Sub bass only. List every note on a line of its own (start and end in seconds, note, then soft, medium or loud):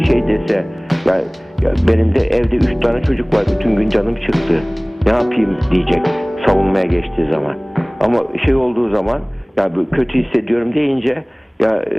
0.04 0.40 E1 loud
1.58 1.72 F#1 loud
1.76 2.11 E2 loud
2.19 2.54 E1 medium
2.61 2.97 E1 medium
3.04 3.40 D1 medium
3.47 4.17 E1 loud
4.16 4.87 D1 medium
5.44 5.51 F#1 soft
5.61 5.97 F#1 medium
6.47 6.68 G1 medium
6.90 7.26 E1 loud
8.44 8.58 F#1 medium
8.87 8.94 E1 soft
9.04 9.40 E1 medium
9.90 10.26 D1 medium